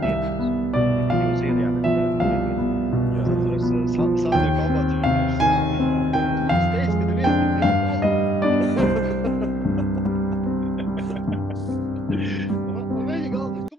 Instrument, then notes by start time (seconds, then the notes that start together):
grand piano
0.02 C2 E5
0.39 B3
0.74 B2 D5
1.10 F3 F5
1.48 B3
1.84 F3 E5
2.20 C2 F5
2.58 B3
2.92 B2
3.27 F3
3.62 B3
3.98 F3
4.32 D#2 G5
4.69 C4
5.04 C3 F5
5.40 D#3 G#5
5.79 C4
6.13 D#3 G5
6.49 F2 F5
6.88 G#3
7.24 C4 D4 G5
7.62 G2 F5
8.02 G3 D#5
8.42 B3 D4 D5
8.79 C2 C5
9.25 C4
9.65 G2
10.05 G3
10.46 C4
10.87 G3
11.28 G2
11.68 C4
12.09 G2
12.50 G3
12.90 C4
13.32 G3